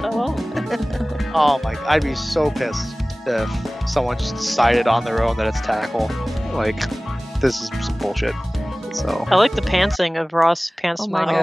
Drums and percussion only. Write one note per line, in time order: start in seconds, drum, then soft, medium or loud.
0.01 closed hi-hat soft
0.11 closed hi-hat medium
0.11 muted conga soft
0.11 high conga medium
0.27 closed hi-hat medium
0.38 snare loud
0.38 clap loud
0.38 muted conga soft
0.38 high conga medium
0.55 closed hi-hat soft
0.66 open hi-hat medium
0.66 muted conga soft
0.66 low conga medium
0.81 kick medium
0.81 snare soft
0.81 closed hi-hat soft
0.93 kick medium
0.93 closed hi-hat medium
0.93 muted conga soft
1.09 closed hi-hat soft
1.20 kick medium
1.20 clap medium
1.20 closed hi-hat medium
1.20 muted conga soft
1.36 closed hi-hat medium
1.36 high conga medium
1.48 snare loud
1.48 clap medium
1.48 muted conga soft
1.63 kick medium
1.63 closed hi-hat soft
1.63 high conga medium
1.74 closed hi-hat medium
1.74 muted conga soft
1.74 high conga medium
1.91 closed hi-hat soft
2.01 kick loud
2.01 closed hi-hat loud
2.01 low conga medium
2.19 closed hi-hat soft
2.28 closed hi-hat medium
2.28 high conga medium
2.45 closed hi-hat medium
2.56 snare loud
2.56 clap medium
2.56 muted conga soft
2.56 high conga medium
2.73 closed hi-hat soft
2.84 open hi-hat medium
2.84 muted conga soft
2.84 low conga medium
2.99 kick medium
2.99 closed hi-hat soft
3.10 closed hi-hat medium
3.10 muted conga soft
3.38 clap medium
3.38 closed hi-hat medium
3.54 kick loud
3.54 snare soft
3.54 closed hi-hat medium
3.54 high conga medium
3.65 snare loud
3.65 clap loud
3.65 muted conga soft
3.81 kick medium
3.81 closed hi-hat soft
3.81 high conga medium
3.92 closed hi-hat medium
3.92 high conga medium
4.08 closed hi-hat soft
4.19 kick loud
4.19 closed hi-hat loud
4.19 muted conga soft
4.19 low conga medium
4.36 closed hi-hat soft
4.47 closed hi-hat medium
4.47 muted conga soft
4.47 high conga medium
4.62 closed hi-hat soft
4.74 snare loud
4.74 clap loud
4.74 high conga medium
4.90 closed hi-hat soft
5.01 open hi-hat medium
5.01 muted conga soft
5.01 high conga soft
5.01 low conga medium
5.16 kick medium
5.16 snare soft
5.16 closed hi-hat medium
5.28 kick medium
5.28 closed hi-hat medium
5.28 muted conga soft
5.45 closed hi-hat soft
5.55 kick medium
5.55 clap medium
5.55 closed hi-hat medium
5.55 muted conga soft
5.72 snare soft
5.72 closed hi-hat medium
5.72 high conga medium
5.82 snare medium
5.82 clap loud
5.99 snare medium
5.99 high conga medium
6.10 snare medium
6.10 high conga medium
6.26 snare medium
6.37 kick loud
6.37 crash medium
6.37 muted conga soft
6.37 low conga medium
6.54 closed hi-hat soft
6.64 closed hi-hat medium
6.64 muted conga soft
6.64 high conga medium
6.80 closed hi-hat medium
6.90 snare loud
6.90 clap loud
6.90 high conga medium
7.08 closed hi-hat soft
7.19 open hi-hat medium
7.19 muted conga soft
7.19 low conga medium
7.35 kick medium
7.35 snare soft
7.35 closed hi-hat medium
7.46 closed hi-hat medium
7.63 closed hi-hat soft
7.72 clap medium
7.72 closed hi-hat medium
7.72 muted conga soft
7.89 kick loud
7.89 snare soft
7.89 closed hi-hat medium
7.89 high conga medium
8.01 snare loud
8.01 clap loud
8.01 muted conga soft
8.16 kick medium
8.16 high conga medium
8.28 closed hi-hat medium
8.28 muted conga soft
8.28 high conga medium
8.44 closed hi-hat medium
8.55 kick loud
8.55 closed hi-hat loud
8.55 muted conga soft
8.55 low conga medium
8.72 closed hi-hat soft
8.81 closed hi-hat medium
8.81 muted conga soft
8.81 high conga medium
8.98 closed hi-hat medium
9.09 snare loud
9.09 clap loud
9.09 muted conga soft
9.09 high conga medium
9.26 closed hi-hat soft
9.37 open hi-hat medium
9.37 muted conga soft
9.37 low conga medium
9.52 kick medium
9.52 snare soft
9.52 closed hi-hat medium
9.63 kick medium
9.63 closed hi-hat medium
9.63 muted conga soft
9.80 closed hi-hat soft
9.91 kick medium
9.91 clap medium
9.91 closed hi-hat medium
9.91 muted conga soft